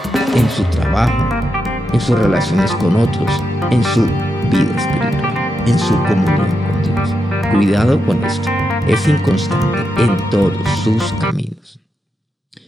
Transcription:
0.04 ride, high conga, shaker
0.14 G3, snare, ride, shaker
0.20 snare, ride
0.27 snare, ride, shaker
0.32 snare, ride
0.38 snare, ride, low conga, shaker
0.51 ride, shaker
0.61 G2 D3 F3 A#3 G4, sub drop
0.73 muted conga, high conga
0.85 G3
1.07 C4, muted conga
1.19 low conga
1.31 A#3, muted conga
1.42 low conga
1.54 G4
1.65 C4, muted conga
1.89 muted conga, high conga
2.12 F3
2.23 muted conga, low conga
2.35 G3
2.46 muted conga
2.58 G3, high conga
2.70 F3
2.80 muted conga
3.04 muted conga, low conga
3.27 G3, low conga
3.39 muted conga
3.62 F3, muted conga
3.73 high conga
3.85 G3
3.97 muted conga
4.08 low conga
4.20 muted conga
4.42 high conga
4.54 G3, muted conga
4.77 C4, muted conga
4.90 low conga
5.01 A#3
5.12 muted conga, low conga
5.24 G4
5.36 C4, muted conga
5.59 high conga
5.69 muted conga
5.81 F3
5.92 muted conga, low conga
6.05 G3
6.27 G3, muted conga, high conga
6.39 F3
6.51 muted conga
6.73 low conga
6.86 muted conga
6.97 G3, low conga
7.09 muted conga
7.31 G3
7.43 A#3, muted conga, high conga
7.54 F3
7.66 muted conga
7.78 low conga
8.01 A#4
8.12 muted conga, high conga
8.23 G3
8.47 C4, muted conga
8.59 low conga
8.70 A#3, muted conga
8.82 low conga
8.93 G4
9.04 C4, muted conga
9.27 muted conga, high conga
9.51 F3
9.62 muted conga, low conga
9.73 G3
9.85 muted conga
9.96 G3, high conga
10.08 F3
10.19 muted conga
10.42 muted conga, low conga
10.66 G3, low conga
10.77 muted conga
11.00 F3, muted conga
11.12 high conga
11.23 G3

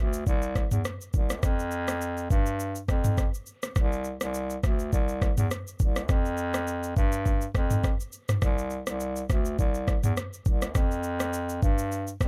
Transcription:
Already playing: D2
0.13 shaker
0.27 C2, kick, shaker
0.42 shaker
0.55 kick, cross-stick, shaker
0.71 E2, mid tom, shaker
0.85 cross-stick, shaker
1.01 shaker
1.13 C2, kick, shaker
1.30 cross-stick, shaker
1.43 F2, kick, cross-stick, shaker
1.59 shaker
1.71 shaker
1.88 cross-stick, shaker
2.02 shaker
2.17 shaker
2.30 G2, kick, shaker
2.46 shaker
2.60 shaker
2.75 shaker
2.88 F2, kick, cross-stick, shaker
3.04 mid tom, shaker
3.18 kick, cross-stick, shaker
3.34 shaker
3.46 shaker
3.63 cross-stick, shaker
3.76 C2, kick, cross-stick, shaker
3.92 shaker
4.04 shaker
4.21 C2, cross-stick, shaker
4.34 shaker
4.50 shaker
4.63 D2, kick, cross-stick, shaker
4.79 shaker
4.93 C2, kick, shaker
5.08 shaker
5.22 kick, cross-stick, shaker
5.38 E2, mid tom, shaker
5.51 cross-stick, shaker
5.67 shaker
5.80 C2, kick, shaker
5.96 cross-stick, shaker
6.09 F2, kick, cross-stick, shaker
6.25 shaker
6.37 shaker
6.54 cross-stick, shaker
6.67 shaker
6.83 shaker
6.97 G2, kick, shaker
7.12 shaker
7.26 kick, shaker
7.41 shaker
7.55 F2, kick, cross-stick, shaker
7.71 mid tom, shaker
7.84 kick, cross-stick, shaker
8.00 shaker
8.12 shaker
8.29 cross-stick, mid tom, shaker
8.42 C2, kick, cross-stick, shaker
8.58 shaker
8.70 shaker
8.87 C2, cross-stick, shaker
9.00 shaker
9.16 shaker
9.30 D2, kick, cross-stick, shaker
9.45 shaker
9.59 C2, kick, shaker
9.75 shaker
9.88 kick, cross-stick, shaker
10.04 E2, mid tom, shaker
10.17 cross-stick, shaker
10.33 shaker
10.46 C2, kick, shaker
10.62 cross-stick, shaker
10.75 F2, kick, cross-stick, shaker
10.91 shaker
11.03 shaker
11.20 cross-stick, shaker
11.33 shaker
11.49 shaker
11.63 G2, kick, shaker
11.78 shaker
11.92 shaker
12.07 shaker
12.21 F2, kick, cross-stick, shaker

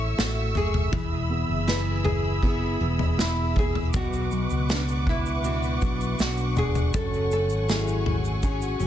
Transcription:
Already playing: A1 A2 A3 C#4 E4 E5 C#6 E6
0.18 A1 A3 F#4, snare
0.55 F#1 G#4, floor tom
0.74 floor tom
0.92 E1 E3 G#4 B5, kick, floor tom
1.30 B3
1.49 F#1
1.67 E3 B3 E4 G#4 B4, snare
2.04 G#4, floor tom
2.43 B3 E4 G#4, kick
2.81 E1 E3 B3
2.99 floor tom
3.18 B3 E4, snare
3.56 G#4, kick, floor tom
3.75 floor tom
3.93 B1 B2 B3 F#4 B4 F#5 C#6 D6, kick, floor tom, shaker
4.13 shaker
4.31 F#3, shaker
4.50 C#2, shaker
4.69 B3 D4 F#4, snare, shaker
4.89 shaker
5.07 E4, kick, floor tom
5.26 shaker
5.44 B2 D4 F#4, shaker
5.63 shaker
5.81 B1 F#3 D4, kick, shaker
6.01 shaker
6.19 B1 B2 D4 F#4, snare, shaker
6.37 shaker
6.56 E1 G#4, floor tom, shaker
6.75 floor tom, shaker
6.93 F#2 F#3 A3 C#4 A4 G#5, kick, floor tom, shaker
7.13 shaker
7.31 C#4 A4, shaker
7.50 G#1, shaker
7.69 F#3 C#4 E4 F#4 G#4, snare, shaker
7.88 shaker
8.06 floor tom
8.25 shaker
8.43 C#4 F#4 G#4, kick, shaker
8.62 shaker
8.80 F#1 F#3 C#4, shaker

